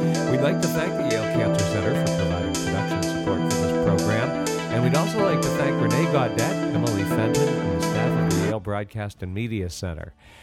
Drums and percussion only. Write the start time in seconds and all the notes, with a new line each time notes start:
0.15 open hi-hat
0.63 open hi-hat
1.11 open hi-hat
1.59 open hi-hat
2.07 open hi-hat
2.55 open hi-hat
3.03 open hi-hat
3.51 open hi-hat
3.99 open hi-hat
4.47 open hi-hat
4.95 open hi-hat
5.43 open hi-hat
5.91 open hi-hat
6.39 open hi-hat
6.87 open hi-hat
7.35 open hi-hat
7.83 open hi-hat
8.31 open hi-hat